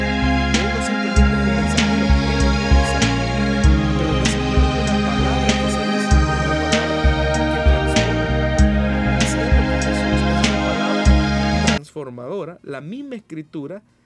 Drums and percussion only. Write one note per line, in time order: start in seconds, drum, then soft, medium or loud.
0.54 snare loud
0.54 closed hi-hat medium
1.16 kick medium
1.16 closed hi-hat medium
1.77 snare loud
1.77 closed hi-hat medium
2.09 kick medium
2.40 kick medium
2.40 closed hi-hat medium
2.71 kick medium
3.02 snare loud
3.02 closed hi-hat medium
3.64 kick loud
3.64 closed hi-hat medium
4.25 snare loud
4.25 closed hi-hat medium
4.57 kick medium
4.87 closed hi-hat medium
5.49 snare loud
5.49 closed hi-hat medium
6.11 kick medium
6.11 closed hi-hat medium
6.72 snare loud
6.72 closed hi-hat medium
7.04 kick medium
7.34 closed hi-hat medium
7.66 kick medium
7.96 snare loud
7.96 closed hi-hat medium
8.58 kick loud
8.58 closed hi-hat medium
9.20 snare loud
9.20 closed hi-hat medium
9.51 kick medium
9.82 closed hi-hat medium
10.44 snare loud
10.44 closed hi-hat medium
11.05 kick loud
11.05 closed hi-hat medium
11.67 snare loud
11.67 closed hi-hat medium